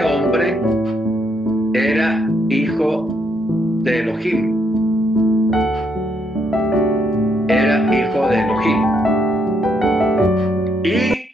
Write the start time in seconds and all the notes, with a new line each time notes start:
Already playing: G2 E3 G3 B3 F#4 G4 A4 D5 E5 F#5
0.04 G4 E5
0.24 B3 F#4 D5
0.60 A2 E4 C#5
1.05 A3
1.46 A3 E4
1.88 A3 E4
2.28 E3
2.68 A3 E4
3.09 A3
3.49 E3
3.91 A3 E4
4.32 A3 E4
4.74 A3
5.15 A3 E4
5.49 D2 F#5
5.54 A4
5.95 F#3
6.35 A3 D4
6.53 G4 E5
6.72 A3 D4 F#4 D5
7.13 A2
7.50 A3 D4 G4 E5
7.88 F#3 A4 F#5
8.22 B4 G5
8.28 A2
8.37 A5
8.49 B5
8.57 C#6
8.66 A3 D4 B5
8.74 A5
8.83 G5
8.94 F#5
9.05 A3 D4 G4 E5
9.46 F#3
9.63 B4 G5
9.81 A3 D4 A4 F#5
10.00 G4 E5
10.18 F#2 F#4 D5
10.56 F#3
10.94 A3 D4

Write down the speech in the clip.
hombre era hijo de Elohim. Era hijo de Elohim. Y